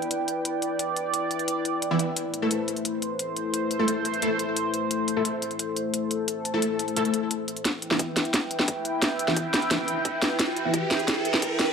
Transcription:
0.00 7.61 E4 medium
0.00 4.87 B4 medium
0.00 2.14 D5 medium
0.00 2.13 G5 medium
0.00 closed hi-hat soft
0.11 closed hi-hat medium
0.28 closed hi-hat medium
0.45 closed hi-hat medium
0.62 closed hi-hat medium
0.79 closed hi-hat medium
0.96 closed hi-hat medium
1.14 closed hi-hat medium
1.31 closed hi-hat medium
1.39 closed hi-hat soft
1.48 closed hi-hat medium
1.65 closed hi-hat medium
1.82 closed hi-hat medium
1.91 2.01 E3 medium
1.91 2.01 B3 medium
1.91 2.01 E4 medium
1.99 closed hi-hat medium
2.17 7.61 A3 medium
2.17 7.61 C5 medium
2.17 closed hi-hat medium
2.34 closed hi-hat medium
2.42 2.48 A3 medium
2.42 2.48 E4 medium
2.42 2.48 A4 medium
2.51 closed hi-hat medium
2.68 closed hi-hat medium
2.76 closed hi-hat soft
2.85 closed hi-hat medium
3.02 closed hi-hat medium
3.19 closed hi-hat medium
3.37 closed hi-hat medium
3.54 closed hi-hat medium
3.71 closed hi-hat medium
3.79 3.85 A3 medium
3.79 3.85 E4 medium
3.79 3.85 A4 medium
3.88 closed hi-hat medium
4.05 closed hi-hat medium
4.14 closed hi-hat soft
4.22 4.28 A3 medium
4.22 4.28 E4 medium
4.22 4.28 A4 medium
4.22 closed hi-hat medium
4.39 closed hi-hat medium
4.57 closed hi-hat medium
4.74 closed hi-hat medium
4.91 7.62 A4 medium
4.91 closed hi-hat loud
5.08 closed hi-hat medium
5.16 5.23 A3 medium
5.16 5.23 E4 medium
5.16 5.23 A4 medium
5.25 closed hi-hat medium
5.42 closed hi-hat medium
5.51 closed hi-hat soft
5.59 closed hi-hat loud
5.76 closed hi-hat medium
5.94 closed hi-hat medium
6.11 closed hi-hat medium
6.28 closed hi-hat loud
6.45 closed hi-hat medium
6.54 6.60 A3 medium
6.54 6.60 E4 medium
6.54 6.60 A4 medium
6.62 closed hi-hat medium
6.79 closed hi-hat medium
6.88 closed hi-hat soft
6.97 7.03 A3 medium
6.97 7.03 E4 medium
6.97 7.03 A4 medium
6.97 closed hi-hat medium
7.05 closed hi-hat soft
7.14 closed hi-hat medium
7.31 closed hi-hat loud
7.48 closed hi-hat medium
7.57 closed hi-hat soft
7.65 11.72 E4 medium
7.65 11.72 B4 medium
7.65 11.72 E5 medium
7.65 11.72 G5 medium
7.65 kick medium
7.65 snare medium
7.65 closed hi-hat loud
7.65 riser medium
7.82 closed hi-hat medium
7.91 7.97 E3 medium
7.91 7.97 B3 medium
7.91 7.97 E4 medium
7.91 snare soft
7.99 kick loud
7.99 closed hi-hat medium
8.17 snare soft
8.17 closed hi-hat medium
8.25 closed hi-hat soft
8.34 kick medium
8.34 snare medium
8.34 closed hi-hat loud
8.51 closed hi-hat medium
8.59 snare soft
8.68 kick loud
8.68 closed hi-hat loud
8.85 closed hi-hat medium
9.02 kick medium
9.02 snare medium
9.02 closed hi-hat loud
9.19 closed hi-hat medium
9.28 9.34 E3 medium
9.28 9.34 B3 medium
9.28 9.34 E4 medium
9.28 snare soft
9.36 kick loud
9.36 closed hi-hat medium
9.54 snare medium
9.54 closed hi-hat medium
9.62 closed hi-hat soft
9.71 9.77 E3 medium
9.71 9.77 B3 medium
9.71 9.77 E4 medium
9.71 kick loud
9.71 snare medium
9.71 closed hi-hat medium
9.88 closed hi-hat medium
10.05 kick loud
10.05 closed hi-hat medium
10.22 snare medium
10.22 closed hi-hat medium
10.39 kick loud
10.39 snare medium
10.39 closed hi-hat medium
10.57 closed hi-hat medium
10.65 10.71 E3 medium
10.65 10.71 B3 medium
10.65 10.71 E4 medium
10.74 kick loud
10.74 closed hi-hat medium
10.91 snare medium
10.91 closed hi-hat medium
10.99 closed hi-hat soft
11.08 kick loud
11.08 snare medium
11.08 closed hi-hat medium
11.25 closed hi-hat medium
11.34 snare medium
11.42 kick loud
11.42 closed hi-hat medium
11.59 snare medium
11.59 closed hi-hat medium

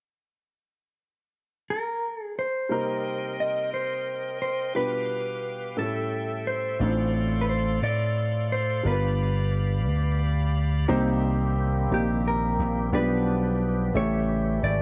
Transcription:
1.70 2.22 A#4 medium
2.22 2.38 G#4 medium
2.39 3.40 C5 medium
2.69 3.69 C3 soft
2.69 4.71 G3 medium
2.69 4.71 A#3 soft
2.69 4.72 C4 soft
2.69 4.72 D#4 soft
2.69 4.74 A#4 soft
2.69 4.72 A#4 medium
2.69 4.74 D#5 soft
2.69 4.74 G5 soft
2.69 4.74 C6 medium
3.40 3.71 D#5 medium
3.74 4.41 C5 medium
4.42 4.76 C5 medium
4.75 5.74 B2 soft
4.75 5.75 G3 soft
4.75 5.78 B3 soft
4.75 5.78 D4 soft
4.75 5.78 F4 soft
4.75 5.77 B4 soft
4.75 5.78 B4 medium
4.75 5.74 B4 medium
4.75 5.77 F5 soft
4.75 6.78 G5 soft
4.75 5.77 D6 medium
5.77 6.76 A2 soft
5.77 6.80 G3 soft
5.77 6.78 A3 soft
5.77 6.80 C#4 soft
5.77 6.80 E4 soft
5.77 6.80 A4 soft
5.77 8.82 A4 soft
5.77 6.49 A4 medium
5.77 6.80 E5 soft
6.47 7.11 C5 medium
6.79 7.78 A1 medium
6.79 7.79 A2 soft
6.79 8.80 A3 soft
6.79 8.81 C4 soft
6.79 8.81 D4 soft
6.79 6.87 D#4 soft
6.79 8.81 C5 medium
6.79 8.83 D5 soft
6.79 10.85 F5 soft
6.79 8.83 C6 medium
6.88 8.84 F4 soft
7.41 7.48 B4 soft
7.49 7.81 C5 medium
7.82 8.81 A2 medium
7.82 8.52 D5 medium
8.52 8.87 C5 medium
8.83 9.87 G1 medium
8.83 9.83 G2 soft
8.83 10.84 G3 soft
8.83 10.84 B3 soft
8.83 10.85 D4 soft
8.83 10.85 F4 soft
8.83 10.87 G4 soft
8.83 8.92 A#4 soft
8.83 10.87 D5 soft
8.83 10.87 B5 medium
8.87 10.18 B4 medium
8.92 10.89 B4 medium
9.87 10.85 D2 medium
10.88 11.87 C2 medium
10.88 11.86 C3 medium
10.88 12.91 D#3 soft
10.88 13.91 G3 soft
10.88 11.69 A#3 medium
10.88 12.91 A#3 soft
10.88 11.69 C4 medium
10.88 12.90 C4 soft
10.88 11.69 D#4 medium
10.88 11.69 G4 medium
10.88 12.90 G4 medium
10.88 11.69 C5 medium
11.91 12.55 A#1 medium
11.91 12.71 A#3 soft
11.91 12.71 C4 soft
11.91 12.71 D#4 soft
11.91 12.71 G4 soft
11.91 12.27 G4 medium
11.91 12.71 D#5 medium
12.28 12.94 A#4 medium
12.59 12.90 A#1 medium
12.92 13.90 B1 medium
12.92 13.90 B2 medium
12.92 13.94 F3 medium
12.92 12.99 G#3 soft
12.92 13.94 B3 soft
12.92 13.72 D4 medium
12.92 13.94 D4 medium
12.92 13.73 F4 medium
12.92 13.73 G4 medium
12.92 13.93 G4 medium
12.92 13.96 B4 medium
12.92 13.73 D5 medium
12.98 13.75 B3 medium
13.94 14.58 A1 medium
13.94 14.81 C#3 soft
13.94 14.81 E3 medium
13.94 14.81 G3 medium
13.94 14.81 A3 medium
13.94 14.81 A3 soft
13.94 14.74 C#4 soft
13.94 14.74 E4 soft
13.94 14.81 G4 medium
13.94 14.74 G4 soft
13.94 14.75 A4 soft
13.94 14.59 C#5 medium
13.94 14.75 E5 medium
14.63 14.81 G#1 medium
14.63 14.81 D5 medium

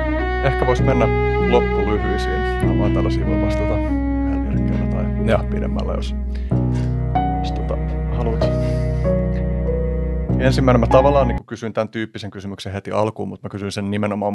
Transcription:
0.00 0.76 B1 medium
0.00 2.58 B1 medium
0.00 1.51 F#2 soft
0.00 0.20 D#4 medium
0.19 0.79 F#4 medium
0.78 2.58 B1 medium
0.78 1.98 G#4 medium
1.40 2.62 F#3 soft
1.99 2.64 F#4 medium
2.61 6.46 B1 medium
2.61 4.48 B1 medium
2.61 3.24 E4 medium
3.25 5.32 G#2 soft
3.25 3.89 D#4 medium
3.88 4.51 C#4 medium
4.52 6.47 B1 soft
4.52 6.15 G#3 medium
5.19 6.51 G#3 soft
6.51 10.23 B1 medium
6.51 8.36 B1 medium
6.51 10.31 D#3 medium
7.15 9.15 F#2 soft
7.15 8.36 F#5 medium
8.41 10.24 B1 medium
8.41 8.99 D#5 medium
9.04 10.29 F#3 soft
9.04 9.62 C#5 medium
9.66 10.24 B4 medium
10.29 11.38 B1 medium
10.29 11.38 F#3 medium
10.90 11.38 F#2 soft
10.90 11.38 G#5 medium

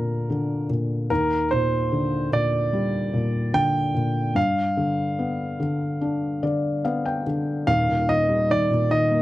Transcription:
0.00 1.07 D2 medium
0.00 0.70 A#2 soft
0.00 0.26 D3 soft
0.00 1.07 A#3 medium
0.00 0.66 A#4 medium
0.30 1.08 D3 medium
0.70 1.09 A#2 soft
1.10 4.33 D#2 medium
1.10 1.48 A#4 medium
1.51 2.30 A#2 medium
1.51 2.28 C5 medium
1.92 3.51 D3 soft
2.32 3.12 A#2 medium
2.32 3.59 D5 medium
2.73 4.33 G3 medium
3.13 3.93 A#2 medium
3.53 4.33 D3 medium
3.53 4.32 G5 loud
3.94 4.35 A#2 soft
4.35 7.63 G2 medium
4.35 7.22 F5 medium
4.77 5.58 D3 medium
5.19 6.80 B3 soft
5.60 6.41 D3 medium
6.01 7.64 D4 medium
6.43 7.25 D3 soft
6.43 6.82 D5 medium
6.85 7.65 B3 medium
6.85 7.04 F5 medium
7.05 7.64 G5 medium
7.27 7.67 D3 soft
7.67 9.22 D#1 medium
7.67 9.22 D#2 medium
7.67 8.10 F5 loud
7.88 8.69 A#2 soft
8.08 8.49 D#3 soft
8.08 8.51 D#5 medium
8.29 9.22 G3 soft
8.50 8.89 D#3 medium
8.50 8.89 D5 medium
8.70 9.22 A#2 soft
8.91 9.22 D#3 medium
8.91 9.22 D#5 medium
9.12 9.22 A#3 medium

